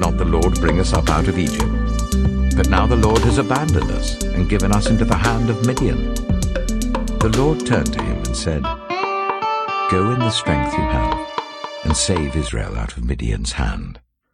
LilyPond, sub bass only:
\new Staff \with { instrumentName = "Sub bass" } { \clef bass \time 4/4 \key e \phrygian \tempo 4 = 115 a,,2~ a,,16 r8. a,,8. r16 | c,2~ c,16 r8. f,16 f,,8 r16 | f,,2~ f,,16 r8. e,,8. r16 | e,,2~ e,,16 r4. r16 |
r1 | r1 | }